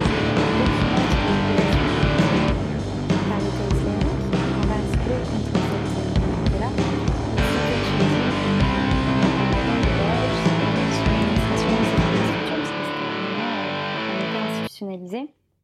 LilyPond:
<<
  \new Staff \with { instrumentName = "Distorted electric guitar" } { \clef bass \time 4/4 \key g \lydian \tempo 4 = 196 <d, a, d>2.~ <d, a, d>8 <g, d g>8~ | <g, d g>4. <d, a, d>2~ <d, a, d>8 | r1 | r1 |
r1 | r1 | <g, d g>2~ <g, d g>8 <g, d g>8 <g, d g>4 | <c g c'>2~ <c g c'>8 <c g c'>8 <c g c'>4 |
<a, e a>2~ <a, e a>8 <a, e a>8 <a, e a>4 | <a, e a>2~ <a, e a>8 <a, e a>8 <a, e a>4 | <d, a, d>2.~ <d, a, d>8 <g, d g>8~ | <g, d g>4. <a, e a>2~ <a, e a>8 | }
  \new Staff \with { instrumentName = "Distorted electric guitar" } { \clef bass \time 4/4 \key g \lydian <d, a, d>4. <d, a, d>2 <g, d g>8~ | <g, d g>4 <g, d g>8 <d, a, d>4. <d, a, d>4 | r1 | r1 |
r1 | r1 | <g, d g>4. <g, d g>2~ <g, d g>8 | <c g c'>4. <c g c'>2~ <c g c'>8 |
<a, e a>4. <a, e a>2~ <a, e a>8 | <a, e a>4. <a, e a>2~ <a, e a>8 | r1 | r1 | }
  \new Staff \with { instrumentName = "Overdriven electric guitar" } { \clef bass \time 4/4 \key g \lydian <d, a, d>2 <d, a, d>4. <g, d g>8~ | <g, d g>4. <d, a, d>2 <d, a, d>8 | r1 | r1 |
r1 | r1 | <g, d g>2.~ <g, d g>8 <g, d g>8 | <c g c'>2.~ <c g c'>8 <c g c'>8 |
<a, e a>2.~ <a, e a>8 <a, e a>8 | <a, e a>2.~ <a, e a>8 <a, e a>8 | r1 | r1 | }
  \new Staff \with { instrumentName = "Picked electric bass" } { \clef bass \time 4/4 \key g \lydian d,,8 d,,8 d,,8 d,,8 d,,8 d,,8 a,,8 g,,8 | g,,8 g,,8 cis,8 d,,8 d,,8 d,,8 a,,8 d,,8 | g,,8 d,8 g,,8 g,,8 g,,8 g,,8 b,,4 | c,8 g,8 c,8 c,8 c,8 c,8 c,4 |
d,,8 a,,8 d,,8 d,,8 d,,8 d,,8 d,,4 | d,,8 a,,8 d,,8 d,,8 d,,8 d,,8 d,,4 | g,,8 d,8 g,,8 g,,8 g,,8 g,,8 g,,4 | c,8 g,8 c,8 c,8 c,8 c,8 c,4 |
a,,8 e,8 a,,8 a,,8 a,,8 a,,8 a,,4 | a,,8 e,8 a,,8 a,,8 a,,8 a,,8 a,,4 | r1 | r1 | }
  \new DrumStaff \with { instrumentName = "Drums" } \drummode { \time 4/4 <hho bd>4 <hho sn>4 <hho bd>8 bd8 <hho sn>8 bd8 | hho4 <hho sn>8 bd8 hho8 bd8 <hho sn>8 sn8 | <hho bd>4 hho4 <hho sn>4 hho4 | <hho bd>4 <hho bd>4 <hho sn>4 <hho bd>4 |
<hho bd>4 hho4 <hho sn>4 hho4 | <hho bd>4 <hho bd>4 <hho sn>4 <hho bd>4 | <cymc bd>4 hho4 <hho sn>4 hho4 | <hho bd>4 <hho bd>4 <hho sn>4 <hho bd>4 |
<hho bd>4 hho4 <hho sn>4 hho4 | <hho bd>4 <hho bd>4 sn8 sn8 <bd sn>8 sn8 | r4 r4 r4 r4 | r4 r4 r4 r4 | }
>>